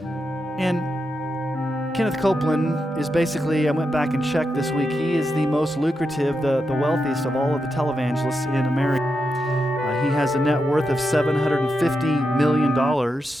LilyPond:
<<
  \new Staff \with { instrumentName = "Clarinet" } { \time 3/4 \key c \minor \tempo 4 = 83 g''8 g''8 g''8 g''8 g''8 g''8 | g''8 g''8 g''8 g''8 g''8 g''8 | g''8 g''8 g''8 g''8 g''8 g''8 | g''8 g''8 g''8 g''8 g''8 g''8 |
a''8 a''8 a''8 a''8 a''8 a''8 | g''8 g''8 g''8 g''8 g''8 g''8 | }
  \new Staff \with { instrumentName = "Alto saxophone" } { \time 3/4 \key c \minor c''8 c''8 c''8 c''8 c''8 c''8 | b'8 b'8 b'8 b'8 b'8 b'8 | c''8 c''8 c''8 c''8 c''8 c''8 | ees''8 ees''8 ees''8 ees''8 ees''8 ees''8 |
d''8 d''8 d''8 d''8 d''8 d''8 | d''8 d''8 d''8 d''8 d''8 d''8 | }
  \new Staff \with { instrumentName = "Clarinet" } { \time 3/4 \key c \minor ees'2 c'4 | b8 g4 c'8 b4 | g'4. r8 ees'4 | d'8 c'4 r8 ees'4 |
fis'4. b'8 a'4 | g'4. c'8 b4 | }
  \new Staff \with { instrumentName = "Bass clarinet" } { \clef bass \time 3/4 \key c \minor c8 c8 c8 c8 c8 c8 | d8 d8 d8 d8 d8 d8 | ees8 ees8 ees8 ees8 ees8 ees8 | c8 c8 c8 c8 c8 c8 |
c8 c8 c8 c8 c8 c8 | b,8 b,8 b,8 b,8 b,8 b,8 | }
>>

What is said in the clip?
And Kenneth Copeland is basically, I went back and checked this week, he is the most lucrative, the, the wealthiest of all of the televangelists in America. Uh, he has a net worth of $750 million.